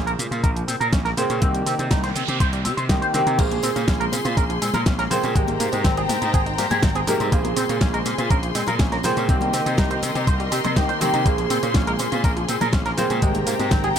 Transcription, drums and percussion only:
0.07 closed hi-hat, shaker
0.19 open hi-hat, shaker
0.32 closed hi-hat, shaker
0.44 kick, closed hi-hat, shaker
0.57 closed hi-hat, shaker
0.68 open hi-hat, shaker
0.81 closed hi-hat, shaker
0.93 kick, snare, closed hi-hat, shaker
1.05 snare, closed hi-hat, shaker
1.17 open hi-hat, shaker
1.30 closed hi-hat, shaker
1.42 kick, closed hi-hat, shaker
1.55 closed hi-hat, shaker
1.66 open hi-hat, shaker
1.79 closed hi-hat, shaker
1.91 kick, snare, closed hi-hat, shaker
2.03 snare, closed hi-hat, shaker
2.16 open hi-hat, shaker
2.28 closed hi-hat, shaker
2.40 kick, closed hi-hat, shaker
2.53 closed hi-hat, shaker
2.65 open hi-hat, shaker
2.78 closed hi-hat, shaker
2.89 kick, snare, closed hi-hat, shaker
3.02 closed hi-hat, shaker
3.14 open hi-hat, shaker
3.27 closed hi-hat, shaker
3.39 kick, closed hi-hat, crash, tambourine, shaker
3.52 closed hi-hat, high conga, shaker
3.63 open hi-hat, tambourine, shaker
3.76 closed hi-hat, tambourine, shaker
3.88 kick, snare, closed hi-hat, tambourine, shaker
4.01 closed hi-hat, shaker
4.12 open hi-hat, tambourine, high conga, shaker
4.24 closed hi-hat, tambourine, shaker
4.37 kick, closed hi-hat, tambourine, shaker
4.50 closed hi-hat, shaker
4.62 open hi-hat, tambourine, shaker
4.74 closed hi-hat, tambourine, high bongo, high conga, low conga, shaker
4.86 kick, snare, closed hi-hat, shaker
4.99 snare, closed hi-hat, shaker
5.11 open hi-hat, tambourine, low conga, shaker
5.23 closed hi-hat, tambourine, shaker
5.35 kick, closed hi-hat, tambourine, shaker
5.48 closed hi-hat, high conga, shaker
5.60 open hi-hat, tambourine, shaker
5.72 closed hi-hat, tambourine, shaker
5.84 kick, snare, closed hi-hat, tambourine, shaker
5.97 closed hi-hat, high bongo, shaker
6.09 open hi-hat, tambourine, high conga, shaker
6.22 closed hi-hat, tambourine, shaker
6.34 kick, closed hi-hat, tambourine, shaker
6.46 closed hi-hat, shaker
6.58 open hi-hat, tambourine, shaker
6.70 closed hi-hat, tambourine, high conga, low conga, shaker
6.83 kick, snare, closed hi-hat, tambourine, shaker
6.95 closed hi-hat, high bongo, shaker
7.07 open hi-hat, tambourine, low conga, shaker
7.20 closed hi-hat, tambourine, shaker
7.32 kick, closed hi-hat, tambourine, shaker
7.45 closed hi-hat, high conga, shaker
7.57 open hi-hat, tambourine, shaker
7.69 closed hi-hat, tambourine, shaker
7.81 kick, snare, closed hi-hat, tambourine, shaker
7.94 closed hi-hat, shaker
8.05 open hi-hat, tambourine, high conga, shaker
8.18 closed hi-hat, tambourine, shaker
8.30 kick, closed hi-hat, tambourine, shaker
8.43 closed hi-hat, shaker
8.55 open hi-hat, tambourine, shaker
8.67 closed hi-hat, tambourine, high bongo, high conga, low conga, shaker
8.79 kick, snare, closed hi-hat, tambourine, shaker
8.92 snare, closed hi-hat, shaker
9.03 open hi-hat, tambourine, low conga, shaker
9.16 closed hi-hat, tambourine, shaker
9.28 kick, closed hi-hat, tambourine, shaker
9.41 closed hi-hat, high conga, shaker
9.53 open hi-hat, tambourine, shaker
9.66 closed hi-hat, tambourine, shaker
9.77 kick, snare, closed hi-hat, tambourine, shaker
9.90 closed hi-hat, high bongo, shaker
10.02 open hi-hat, tambourine, high conga, shaker
10.15 closed hi-hat, tambourine, shaker
10.27 kick, closed hi-hat, tambourine, shaker
10.40 closed hi-hat, shaker
10.52 open hi-hat, tambourine, shaker
10.64 closed hi-hat, tambourine, high conga, low conga, shaker
10.76 kick, snare, closed hi-hat, tambourine, shaker
10.89 closed hi-hat, high bongo, shaker
11.01 open hi-hat, tambourine, low conga, shaker
11.14 closed hi-hat, tambourine, shaker
11.25 kick, closed hi-hat, tambourine, shaker
11.38 closed hi-hat, high conga, shaker
11.50 open hi-hat, tambourine, shaker
11.63 closed hi-hat, tambourine, shaker
11.74 kick, snare, closed hi-hat, tambourine, shaker
11.87 closed hi-hat, shaker
11.99 open hi-hat, tambourine, high conga, shaker
12.12 closed hi-hat, tambourine, shaker
12.24 kick, closed hi-hat, tambourine, shaker
12.37 closed hi-hat, shaker
12.49 open hi-hat, tambourine, shaker
12.61 closed hi-hat, tambourine, high bongo, high conga, low conga, shaker
12.73 kick, snare, closed hi-hat, tambourine, shaker
12.85 snare, closed hi-hat, shaker
12.98 open hi-hat, tambourine, low conga, shaker
13.10 closed hi-hat, tambourine, shaker
13.22 kick, closed hi-hat, tambourine, shaker
13.34 closed hi-hat, high conga, shaker
13.47 open hi-hat, tambourine, shaker
13.60 closed hi-hat, tambourine, shaker
13.71 kick, snare, closed hi-hat, tambourine, shaker
13.84 closed hi-hat, high bongo, shaker
13.96 tambourine

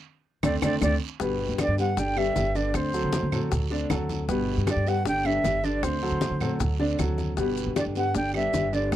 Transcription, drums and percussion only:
0.43 low bongo, high conga, long guiro, claves, maracas
0.62 low bongo, high conga, long guiro, claves, maracas
0.81 low bongo, high conga, long guiro, claves, maracas
1.20 high bongo, high conga, long guiro, maracas
1.40 high conga
1.58 high bongo, high conga, short guiro, claves, maracas
1.78 high bongo, high conga, short guiro, maracas
1.97 high bongo, high conga, long guiro, maracas
2.16 high bongo, high conga, claves
2.36 high bongo, low bongo, high conga, short guiro, maracas
2.55 high bongo, high conga, short guiro, maracas
2.74 high bongo, high conga, long guiro, claves, maracas
2.94 high conga, maracas
3.13 high bongo, high conga, short guiro, maracas
3.32 high bongo, high conga, low conga, short guiro, claves, maracas
3.51 high bongo, high conga, low conga, long guiro, maracas
3.71 high bongo, high conga
3.90 high bongo, low bongo, high conga, short guiro, claves, maracas
4.09 high bongo, high conga, short guiro, maracas
4.29 high bongo, high conga, long guiro, maracas
4.48 high conga
4.67 high bongo, high conga, short guiro, claves, maracas
4.87 high bongo, high conga, short guiro, maracas
5.06 high bongo, high conga, long guiro, maracas
5.25 high bongo, high conga, claves
5.44 high bongo, low bongo, high conga, short guiro, maracas
5.64 high bongo, high conga, short guiro, maracas
5.83 high bongo, high conga, long guiro, claves, maracas
6.02 high conga
6.21 high bongo, high conga, short guiro, maracas
6.40 high bongo, high conga, low conga, short guiro, claves, maracas
6.60 high bongo, high conga, low conga, long guiro, maracas
6.79 high bongo, high conga
6.99 high bongo, low bongo, high conga, short guiro, claves, maracas
7.18 high bongo, high conga, short guiro, maracas
7.37 high bongo, high conga, long guiro, maracas
7.57 high conga, maracas
7.76 high bongo, high conga, short guiro, claves, maracas
7.95 high bongo, high conga, short guiro, maracas
8.14 high bongo, high conga, long guiro, maracas
8.34 high bongo, high conga, claves
8.54 high bongo, low bongo, high conga, short guiro, maracas
8.73 high bongo, high conga, short guiro, maracas
8.92 high bongo, long guiro

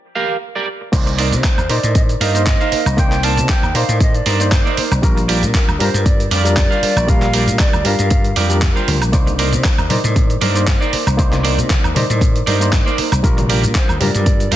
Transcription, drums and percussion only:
0.93 kick, closed hi-hat, crash, shaker
1.07 closed hi-hat, shaker
1.19 open hi-hat
1.32 closed hi-hat, shaker
1.44 kick, clap, closed hi-hat, shaker
1.58 high woodblock, shaker
1.70 open hi-hat
1.83 closed hi-hat, shaker
1.95 kick, closed hi-hat, shaker
2.09 closed hi-hat, shaker
2.21 open hi-hat
2.35 closed hi-hat, shaker
2.47 kick, clap, closed hi-hat, shaker
2.61 shaker
2.72 open hi-hat
2.86 closed hi-hat, high woodblock, shaker
2.98 kick, closed hi-hat, shaker
3.12 clap, closed hi-hat, shaker
3.23 open hi-hat
3.37 closed hi-hat, shaker
3.49 kick, clap, closed hi-hat, shaker
3.63 high woodblock, shaker
3.75 open hi-hat
3.89 closed hi-hat, shaker
4.00 kick, closed hi-hat, shaker
4.14 closed hi-hat, shaker
4.26 open hi-hat
4.40 closed hi-hat, shaker
4.52 kick, clap, closed hi-hat, shaker
4.67 shaker
4.77 open hi-hat
4.92 closed hi-hat, high woodblock, shaker
5.03 kick, closed hi-hat, shaker
5.17 closed hi-hat, shaker
5.29 open hi-hat
5.43 closed hi-hat, shaker
5.54 kick, clap, closed hi-hat, shaker
5.69 high woodblock, shaker
5.80 open hi-hat
5.94 closed hi-hat, shaker
6.06 kick, closed hi-hat, shaker
6.20 closed hi-hat, shaker
6.31 open hi-hat
6.45 closed hi-hat, shaker
6.57 kick, clap, closed hi-hat, shaker
6.72 shaker
6.83 open hi-hat
6.97 closed hi-hat, high woodblock, shaker
7.08 kick, closed hi-hat, shaker
7.22 clap, closed hi-hat, shaker
7.34 open hi-hat
7.48 closed hi-hat, shaker
7.59 kick, clap, closed hi-hat, shaker
7.73 high woodblock, shaker
7.85 open hi-hat
7.99 closed hi-hat, shaker
8.10 kick, closed hi-hat, shaker
8.24 closed hi-hat, shaker
8.36 open hi-hat
8.50 closed hi-hat, shaker
8.62 kick, clap, closed hi-hat, shaker
8.77 shaker
8.88 open hi-hat
9.02 closed hi-hat, high woodblock, shaker
9.13 kick, closed hi-hat, shaker
9.27 closed hi-hat, low conga, shaker
9.39 open hi-hat
9.53 closed hi-hat, shaker
9.64 kick, clap, closed hi-hat, shaker
9.78 high woodblock, shaker
9.90 open hi-hat, high conga, low conga
10.04 closed hi-hat, shaker
10.16 kick, closed hi-hat, shaker
10.30 closed hi-hat, shaker
10.41 open hi-hat, high conga
10.56 closed hi-hat, shaker
10.67 kick, clap, closed hi-hat, shaker
10.82 shaker
10.93 open hi-hat
11.07 closed hi-hat, high woodblock, shaker
11.19 kick, closed hi-hat, shaker
11.33 clap, closed hi-hat, low conga, shaker
11.45 open hi-hat
11.58 closed hi-hat, low conga, shaker
11.70 kick, clap, closed hi-hat, shaker
11.84 high woodblock, shaker
11.96 open hi-hat, high conga, low conga
12.10 closed hi-hat, shaker
12.21 kick, closed hi-hat, shaker
12.36 closed hi-hat, shaker
12.46 open hi-hat, high conga
12.61 closed hi-hat, shaker
12.73 kick, clap, closed hi-hat, shaker
12.87 shaker
12.98 open hi-hat
13.12 closed hi-hat, high woodblock, shaker
13.24 kick, closed hi-hat, shaker
13.38 closed hi-hat, low conga, shaker
13.50 open hi-hat
13.63 closed hi-hat, shaker
13.75 kick, clap, closed hi-hat, shaker
13.89 high woodblock, shaker
14.01 open hi-hat, high conga, low conga
14.15 closed hi-hat, shaker
14.26 kick, closed hi-hat, shaker
14.40 closed hi-hat, shaker
14.52 open hi-hat, high conga

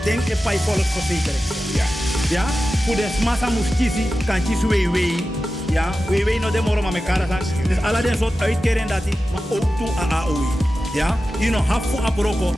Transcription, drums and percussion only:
0.03 closed hi-hat, open hi-hat
0.18 cross-stick, closed hi-hat, shaker
0.27 finger snap, kick, snare, closed hi-hat, open hi-hat, shaker
0.43 open hi-hat, shaker
0.52 closed hi-hat, open hi-hat
0.67 closed hi-hat, shaker
0.77 kick, closed hi-hat, shaker
0.92 closed hi-hat, shaker
1.01 closed hi-hat, open hi-hat
1.16 closed hi-hat, shaker
1.25 finger snap, kick, snare, closed hi-hat, shaker
1.41 closed hi-hat, shaker
1.51 cross-stick, closed hi-hat, open hi-hat
1.66 closed hi-hat, shaker
1.75 kick, closed hi-hat, shaker
1.90 closed hi-hat, shaker
2.00 closed hi-hat, open hi-hat
2.15 cross-stick, snare, closed hi-hat, shaker
2.24 finger snap, kick, snare, closed hi-hat, shaker
2.39 snare, closed hi-hat, shaker
2.49 snare, closed hi-hat, open hi-hat
2.64 snare, shaker
2.73 kick, closed hi-hat, shaker
2.88 closed hi-hat, shaker
2.98 closed hi-hat, open hi-hat
3.13 closed hi-hat, shaker
3.22 finger snap, kick, snare, closed hi-hat, shaker
3.37 closed hi-hat, shaker
3.47 cross-stick, closed hi-hat, open hi-hat
3.62 closed hi-hat, shaker
3.72 kick, closed hi-hat, shaker
3.87 closed hi-hat, shaker
3.96 closed hi-hat, open hi-hat
4.11 cross-stick, closed hi-hat, shaker
4.21 finger snap, kick, snare, closed hi-hat, open hi-hat, shaker
4.36 open hi-hat, shaker
4.46 closed hi-hat, open hi-hat
4.60 closed hi-hat, shaker
4.70 kick, closed hi-hat, shaker
4.85 closed hi-hat, shaker
4.95 snare, closed hi-hat, open hi-hat
5.02 snare, closed hi-hat
5.09 snare, closed hi-hat, shaker
5.15 finger snap, snare, closed hi-hat
5.19 closed hi-hat, shaker
5.34 snare, closed hi-hat, shaker
5.44 cross-stick, closed hi-hat, open hi-hat
5.59 closed hi-hat, shaker
5.69 kick, closed hi-hat, shaker
5.83 closed hi-hat, shaker
5.93 closed hi-hat, open hi-hat
6.08 cross-stick, snare, shaker
6.17 finger snap, kick, snare, closed hi-hat
6.32 snare, closed hi-hat, shaker
6.42 snare, closed hi-hat, open hi-hat
6.57 snare, shaker
6.67 kick, closed hi-hat, shaker
6.82 closed hi-hat, shaker
6.91 closed hi-hat, open hi-hat
7.06 closed hi-hat, shaker
7.16 finger snap, kick, snare, closed hi-hat, shaker
7.31 closed hi-hat, shaker
7.41 cross-stick, closed hi-hat, open hi-hat
7.56 closed hi-hat, shaker
7.65 kick, closed hi-hat, shaker
7.80 closed hi-hat, shaker
7.90 closed hi-hat, open hi-hat
8.05 cross-stick, closed hi-hat, shaker
8.14 finger snap, kick, snare, closed hi-hat, open hi-hat
8.29 open hi-hat, shaker
8.39 closed hi-hat, open hi-hat
8.54 closed hi-hat, shaker
8.63 kick, closed hi-hat, shaker
8.79 closed hi-hat, shaker
8.88 closed hi-hat, open hi-hat
9.03 closed hi-hat, shaker
9.12 finger snap, kick, snare, closed hi-hat, shaker
9.28 closed hi-hat, shaker
9.37 cross-stick, closed hi-hat, open hi-hat
9.52 closed hi-hat, shaker
9.62 kick, closed hi-hat, shaker
9.77 closed hi-hat, shaker
9.87 closed hi-hat, open hi-hat
10.01 cross-stick, snare, closed hi-hat, shaker
10.11 finger snap, kick, snare, closed hi-hat, shaker
10.26 snare, closed hi-hat, shaker
10.36 snare, closed hi-hat, open hi-hat
10.50 snare, shaker
10.60 kick, closed hi-hat, shaker
10.75 closed hi-hat, shaker
10.85 closed hi-hat, open hi-hat
11.00 closed hi-hat, shaker
11.09 finger snap, kick, snare, closed hi-hat, shaker
11.25 closed hi-hat, shaker
11.34 cross-stick, closed hi-hat, open hi-hat
11.49 shaker
11.58 kick, closed hi-hat, shaker
11.73 closed hi-hat, shaker
11.83 closed hi-hat, open hi-hat
11.98 cross-stick, shaker
12.07 finger snap, kick, snare, closed hi-hat, open hi-hat, shaker
12.23 open hi-hat, shaker
12.32 closed hi-hat, open hi-hat
12.48 closed hi-hat, shaker

